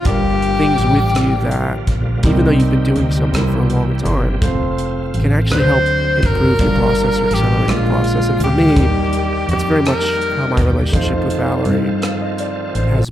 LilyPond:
<<
  \new Staff \with { instrumentName = "Tenor saxophone" } { \time 6/8 \key g \minor \tempo 4. = 55 g'2~ g'8 r8 | r2. | r4. c''4 bes'8~ | bes'4 g'8 f'4 g'8~ |
g'4 g'8 bes'4 r8 | r2. | }
  \new Staff \with { instrumentName = "Grand piano" } { \time 6/8 \key g \minor <g d' f' bes'>2. | <g c' ees' bes'>4. <g c' d' e' bes'>4. | <a c' f' c''>4. <fis d' fis' c''>4. | <g d' f' a' bes'>4. <aes d' f' bes'>4. |
<ges g d' ees' bes'>2. | <a ees' f' c''>2. | }
  \new Staff \with { instrumentName = "Grand piano" } { \clef bass \time 6/8 \key g \minor g,4. r4. | c4. c4. | r4. d4. | g,4. bes,4. |
ees4. r4. | r4. f''16 ees''16 d''8 c''16 a'16 | }
  \new Staff \with { instrumentName = "Tonewheel organ" } { \time 6/8 \key g \minor << { <f f'>2. | g'2. | f'4. <fis fis'>4. | <f f'>2. |
<g g'>2. | <f f'>2. | } \\ { bes2. | c'2.~ | c'2. | bes2. |
d''2. | c'2. | } >> }
  \new Staff \with { instrumentName = "Tonewheel organ" } { \clef bass \time 6/8 \key g \minor << { g2.~ | g2. | r2. | g4. aes4. |
r2. | a'2. | } \\ { d2. | ees'4. e4. | r4. d4.~ | d2. |
ees2.~ | ees2. | } >> }
  \new Staff \with { instrumentName = "Fingered electric bass" } { \clef bass \time 6/8 \key g \minor g,,4 a,,4. bes,,8 | c,4 d,8 c,4 g,,8 | f,,4 a,,8 d,4 fis,,8 | g,,4 a,,8 bes,,4 d,8 |
ees,4 f,4. ees,8 | f,4 g,4. a,,8 | }
  \new DrumStaff \with { instrumentName = "Drums" } \drummode { \time 6/8 <hh bd>8 hh8 hh8 <hh ss>8 hh8 <hh bd>8 | <hh bd>8 hh8 hh8 <hh ss>8 hh8 hh8 | <hh bd>8 hh8 hh8 <hh ss>8 hh8 <hh bd>8 | <hh bd>8 hh8 hh8 <hh ss>8 hh8 hh8 |
<hh bd>8 hh8 hh8 <hh ss>8 hh8 <hh bd>8 | <hh bd>8 hh8 hh8 <hh ss>8 hh8 hh8 | }
>>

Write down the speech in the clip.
things with you that even though you've been doing something for a long time, can actually help improve your process or accelerate your process. And for me, that's very much how my relationship with Valery has